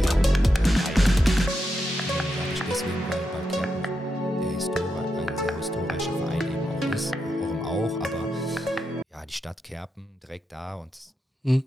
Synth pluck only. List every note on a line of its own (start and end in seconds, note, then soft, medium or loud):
0.00 0.13 B4 medium
0.24 1.40 C#5 loud
1.47 2.01 C#5 loud
2.09 2.63 C#5 medium
2.71 3.01 B4 medium
3.12 3.42 C#5 medium
3.53 4.68 C#5 medium
4.76 5.30 A4 loud
5.38 5.92 A4 medium
5.99 6.30 G#4 medium
6.40 6.71 E4 medium
6.82 7.97 C#4 medium
8.05 8.59 C#5 loud
8.67 9.03 C#5 medium